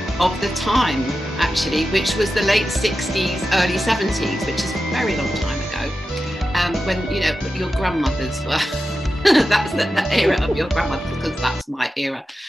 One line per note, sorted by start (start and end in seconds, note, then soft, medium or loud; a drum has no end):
0.00 0.75 E4 medium
0.00 2.71 D5 medium
0.00 0.10 A5 medium
0.07 0.35 E1 medium
0.07 0.41 E3 medium
0.07 0.41 G3 medium
0.07 2.73 B3 medium
0.07 0.41 B3 loud
0.07 5.38 E4 medium
0.07 0.42 E4 medium
0.07 2.73 G4 medium
0.07 0.42 E5 medium
0.07 0.15 E5 medium
0.07 kick loud
0.07 snare medium
0.07 ride medium
0.15 0.23 E5 medium
0.24 0.30 E5 medium
0.31 0.38 E5 medium
0.39 0.69 E1 medium
0.39 0.74 E3 medium
0.39 0.75 G3 medium
0.39 0.75 B3 medium
0.39 0.76 E4 loud
0.39 1.08 D5 medium
0.39 0.46 E5 medium
0.39 snare medium
0.39 ride medium
0.47 0.53 E5 medium
0.53 0.61 E5 medium
0.62 0.68 E5 medium
0.69 0.76 E5 medium
0.75 1.02 A1 medium
0.75 1.08 E3 medium
0.75 1.08 G3 medium
0.75 1.08 B3 medium
0.75 1.09 E4 medium
0.75 0.83 F#5 medium
0.75 kick medium
0.75 snare medium
0.75 ride medium
0.83 0.90 F#5 medium
0.90 0.97 F#5 medium
0.98 1.05 F#5 medium
1.06 1.36 D2 medium
1.06 1.41 E3 medium
1.06 1.41 G3 medium
1.06 1.41 B3 medium
1.06 1.74 D4 medium
1.06 1.42 E4 loud
1.06 1.42 A4 medium
1.06 1.13 F#5 medium
1.06 snare medium
1.06 ride medium
1.14 1.20 F#5 medium
1.21 1.28 F#5 medium
1.29 1.35 F#5 medium
1.36 1.42 F#5 medium
1.42 1.69 E1 medium
1.42 1.74 E3 medium
1.42 1.75 G3 medium
1.42 1.75 B3 medium
1.42 1.75 E4 loud
1.42 2.07 B4 medium
1.42 1.49 G5 medium
1.42 kick medium
1.42 snare medium
1.42 ride medium
1.50 1.57 G5 medium
1.58 1.65 G5 medium
1.65 1.72 G5 medium
1.73 2.02 E1 medium
1.73 2.07 E3 medium
1.73 2.08 G3 medium
1.73 2.08 B3 medium
1.73 2.76 D4 medium
1.73 2.09 E4 medium
1.73 1.80 G5 medium
1.73 snare medium
1.73 ride medium
1.81 1.87 G5 medium
1.88 1.95 G5 medium
1.95 2.02 G5 medium
2.03 2.09 G5 medium
2.09 2.35 G1 medium
2.09 2.41 E3 medium
2.09 2.42 G3 medium
2.09 2.42 B3 medium
2.09 2.42 E4 medium
2.09 2.75 B4 medium
2.09 2.16 A5 medium
2.09 snare medium
2.09 ride medium
2.17 2.24 A5 medium
2.24 2.32 A5 medium
2.32 2.39 A5 medium
2.40 2.69 B1 medium
2.40 2.73 E3 medium
2.40 2.76 G3 medium
2.40 2.74 B3 medium
2.40 2.74 E4 loud
2.40 2.75 B4 medium
2.40 2.47 A5 medium
2.40 snare medium
2.40 ride medium
2.47 2.55 A5 medium
2.56 2.63 A5 medium
2.63 2.70 A5 medium
2.70 2.76 A5 medium
2.75 3.02 C2 medium
2.75 3.08 C3 loud
2.75 3.08 G3 loud
2.75 5.39 C4 medium
2.75 3.09 C4 loud
2.75 3.09 E4 loud
2.75 5.39 G4 medium
2.75 3.09 C5 loud
2.75 5.39 E5 medium
2.75 2.83 G5 medium
2.75 kick loud
2.75 snare medium
2.83 2.91 G5 medium
2.91 2.99 G5 medium
2.91 snare medium
2.99 3.07 G5 medium
3.07 3.36 C2 medium
3.07 3.41 C3 medium
3.07 3.42 G3 medium
3.07 3.42 C4 loud
3.07 3.42 E4 loud
3.07 3.75 D5 medium
3.07 3.14 G5 medium
3.07 snare medium
3.14 3.21 G5 medium
3.21 3.29 G5 medium
3.21 snare loud
3.29 3.37 G5 medium
3.37 3.43 G5 medium
3.42 3.96 C2 medium
3.42 3.75 C3 medium
3.42 3.75 G3 medium
3.42 3.75 C4 medium
3.42 3.76 E4 loud
3.42 3.51 A5 medium
3.42 snare medium
3.51 3.58 A5 medium
3.59 3.66 A5 medium
3.59 snare loud
3.66 3.74 A5 medium
3.74 4.07 C3 medium
3.74 4.08 G3 medium
3.74 4.08 C4 medium
3.74 4.09 E4 medium
3.74 4.42 E5 medium
3.74 3.81 A5 medium
3.74 snare loud
3.81 3.89 A5 medium
3.89 3.96 A5 medium
3.89 snare loud
3.96 4.04 A5 medium
4.04 4.11 A5 medium
4.08 4.35 A2 loud
4.08 4.40 C3 loud
4.08 4.40 G3 loud
4.08 4.41 C4 loud
4.08 4.41 E4 loud
4.08 4.17 B5 loud
4.08 kick medium
4.08 snare loud
4.18 4.24 B5 medium
4.25 4.32 B5 medium
4.25 snare medium
4.32 4.40 B5 medium
4.40 4.69 C2 medium
4.40 4.73 C3 medium
4.40 4.73 G3 medium
4.40 4.74 C4 medium
4.40 4.74 E4 medium
4.40 5.08 C5 medium
4.40 4.47 B5 loud
4.40 snare loud
4.47 4.54 B5 medium
4.54 4.62 B5 medium
4.54 snare loud
4.62 4.69 B5 medium
4.69 4.75 B5 medium
4.74 5.02 E2 medium
4.74 5.06 C3 medium
4.74 5.07 G3 medium
4.74 5.07 C4 medium
4.74 5.08 E4 medium
4.74 4.82 C6 medium
4.74 snare loud
4.83 4.91 C6 medium
4.91 4.99 C6 medium
4.91 snare loud
4.99 5.06 C6 medium
4.99 snare loud
5.07 5.35 F#1 medium
5.07 5.39 C3 medium
5.07 5.39 G3 loud
5.07 5.40 C4 loud
5.07 5.40 E4 loud
5.07 5.42 C5 medium
5.07 5.40 D5 medium
5.07 5.13 C6 medium
5.07 snare loud
5.14 5.22 C6 medium
5.14 snare loud
5.23 5.30 C6 medium
5.23 snare loud
5.31 5.39 C6 medium
5.31 snare loud
5.42 5.66 G1 loud
5.42 8.04 G3 medium
5.42 8.04 B3 medium
5.42 11.61 D4 medium
5.42 8.04 B4 medium
5.42 6.08 D5 medium
5.42 5.51 D5 medium
5.42 kick loud
5.42 crash loud
5.42 crash medium
5.51 5.57 D5 medium
5.57 5.65 D5 medium
5.65 5.72 D5 medium
5.72 6.00 G1 medium
5.72 5.79 D5 medium
5.80 5.87 D5 medium
5.88 5.95 D5 medium
5.96 6.03 D5 medium
6.04 6.09 D5 medium
6.08 6.33 D2 medium
6.08 6.41 B4 medium
6.08 6.17 E5 medium
6.08 crash medium
6.18 6.24 E5 medium
6.24 6.32 E5 medium
6.24 snare soft
6.32 6.40 E5 medium
6.40 6.66 G1 medium
6.40 6.46 E5 medium
6.40 6.74 F#5 medium
6.40 kick medium
6.47 6.54 E5 medium
6.54 6.61 E5 medium
6.62 6.69 E5 medium
6.69 6.77 E5 medium
6.74 6.99 G1 loud
6.74 7.07 E5 medium
6.74 6.81 F#5 loud
6.74 snare loud
6.74 crash medium
6.82 6.89 F#5 medium
6.89 6.96 F#5 medium
6.96 7.04 F#5 medium
7.05 7.32 G1 medium
7.05 7.73 D5 medium
7.05 7.12 F#5 loud
7.12 7.19 F#5 medium
7.20 7.26 F#5 loud
7.27 7.34 F#5 medium
7.34 7.40 F#5 medium
7.40 7.89 C2 loud
7.40 7.48 G5 loud
7.40 crash medium
7.49 7.56 G5 medium
7.57 7.63 G5 loud
7.64 7.70 G5 medium
7.70 8.06 E5 medium
7.70 7.78 G5 loud
7.70 kick medium
7.78 7.86 G5 medium
7.86 7.93 G5 loud
7.94 8.00 G5 medium
8.00 8.08 G5 loud
8.06 8.55 D2 medium
8.06 10.68 F#3 medium
8.06 11.61 E4 medium
8.06 10.68 A4 medium
8.06 8.70 D5 loud
8.06 8.14 E5 loud
8.06 kick loud
8.06 crash medium
8.14 8.21 E5 medium
8.22 8.30 E5 medium
8.30 8.37 E5 medium
8.38 8.45 E5 medium
8.46 8.53 E5 medium
8.53 8.61 E5 loud
8.61 8.69 E5 medium
8.72 9.22 D2 loud
8.72 9.38 D5 medium
8.72 8.80 E5 medium
8.72 crash medium
8.80 8.87 E5 medium
8.88 8.96 E5 medium
8.88 snare soft
8.97 9.04 E5 medium
9.04 9.12 E5 medium
9.04 kick medium
9.12 9.18 E5 medium
9.19 9.26 E5 medium
9.26 9.34 E5 medium
9.34 9.41 E5 medium
9.39 9.63 D2 loud
9.39 9.49 E5 medium
9.39 snare loud
9.39 crash medium
9.49 9.57 E5 medium
9.57 9.65 E5 medium
9.65 9.71 E5 medium
9.71 9.96 G2 loud
9.71 10.05 E5 medium
9.71 9.79 E5 medium
9.79 9.87 E5 medium
9.87 9.95 E5 medium
9.95 10.03 E5 medium
10.03 10.29 D2 loud
10.03 10.69 D5 medium
10.03 10.10 E5 medium
10.03 crash medium
10.11 10.18 E5 medium
10.19 10.26 E5 medium
10.27 10.34 E5 medium
10.38 10.62 D2 loud
10.38 kick medium
10.70 10.95 E1 loud
10.70 11.61 G3 medium
10.70 11.61 B4 medium
10.70 11.37 D5 loud
10.70 10.79 D5 loud
10.70 kick loud
10.70 crash medium
10.79 10.86 D5 medium
10.86 10.94 D5 medium
10.94 11.02 D5 medium
11.02 11.28 E1 loud
11.02 11.10 D5 medium
11.11 11.18 D5 medium
11.19 11.24 D5 medium
11.25 11.32 D5 medium
11.37 11.61 B1 medium
11.37 11.61 B4 medium
11.37 11.44 E5 medium
11.37 crash medium
11.45 11.52 E5 medium
11.52 11.60 E5 medium
11.52 snare soft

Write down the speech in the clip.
of the time, actually, which was the late 60s, early 70s, which is a very long time ago, um, when, you know, your grandmothers were. that's the, the, era of your grandmothers because that's my era